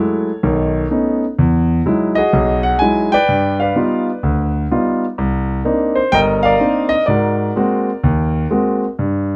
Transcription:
0.00 0.28 F#3 soft
0.00 0.28 G#3 soft
0.00 0.28 A3 soft
0.00 0.29 E4 medium
0.00 1.18 A4 medium
0.00 1.17 C#5 medium
0.43 0.84 B1 medium
0.43 0.84 D#3 medium
0.91 1.23 A3 soft
0.91 1.24 B3 soft
0.91 1.24 C#4 soft
0.91 1.24 D#4 medium
1.39 1.79 E2 medium
1.86 2.19 F#3 medium
1.86 2.19 G#3 soft
1.86 2.19 D#4 soft
1.86 2.19 E4 medium
2.15 3.08 F#4 medium
2.15 3.08 G#4 medium
2.15 2.60 D#5 medium
2.33 2.74 B1 medium
2.63 2.80 F#5 medium
2.79 3.14 F#3 soft
2.79 3.14 G#3 soft
2.79 3.14 D#4 soft
2.79 3.14 E4 medium
2.79 3.12 G#5 medium
3.12 3.60 B4 medium
3.12 3.60 D5 medium
3.12 3.56 G5 loud
3.29 3.69 G2 medium
3.60 4.51 B4 medium
3.60 4.51 D5 soft
3.60 4.04 F5 medium
3.75 4.08 G3 soft
3.75 4.08 B3 soft
3.75 4.09 D#4 soft
3.75 4.09 F4 medium
4.23 4.64 D2 medium
4.71 5.04 G3 soft
4.71 5.04 B3 soft
4.71 5.04 D#4 soft
4.71 5.04 F4 medium
5.18 5.59 C2 medium
5.65 5.98 A#3 medium
5.65 5.98 C4 soft
5.65 5.98 D4 soft
5.65 5.98 D#4 medium
5.96 6.11 C5 medium
6.12 6.54 G1 medium
6.12 6.44 A#4 medium
6.12 6.87 D#5 medium
6.12 6.19 G5 loud
6.43 7.04 A#4 medium
6.43 7.04 D5 medium
6.43 6.92 F5 medium
6.60 6.93 A#3 soft
6.60 6.93 C4 soft
6.60 6.93 D4 soft
6.60 6.94 D#4 medium
6.89 7.05 D#5 medium
7.06 7.49 G#2 medium
7.06 7.55 F#4 soft
7.06 8.79 A#4 medium
7.06 8.77 D5 medium
7.56 7.89 G#3 medium
7.56 7.89 A#3 soft
7.56 7.89 C4 soft
7.56 7.89 F#4 medium
8.04 8.44 D#2 medium
8.51 8.83 G#3 medium
8.51 8.84 A#3 soft
8.51 8.84 C4 soft
8.51 8.84 F#4 medium
8.99 9.36 G2 medium

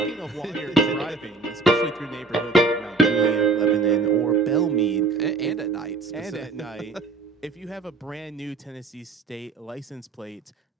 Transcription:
0.77 0.90 D#4 medium
0.77 0.91 G#4 medium
0.77 0.91 C5 medium
1.00 muted clean electric guitar stroke soft
1.66 1.80 F4 medium
1.66 1.81 A#4 medium
1.66 1.81 D5 medium
2.35 muted clean electric guitar stroke soft
2.55 2.69 F4 medium
2.55 2.70 A#4 medium
2.55 2.70 D5 medium
3.00 6.98 D#4 medium
3.00 7.01 G#4 medium
3.05 7.03 C5 medium

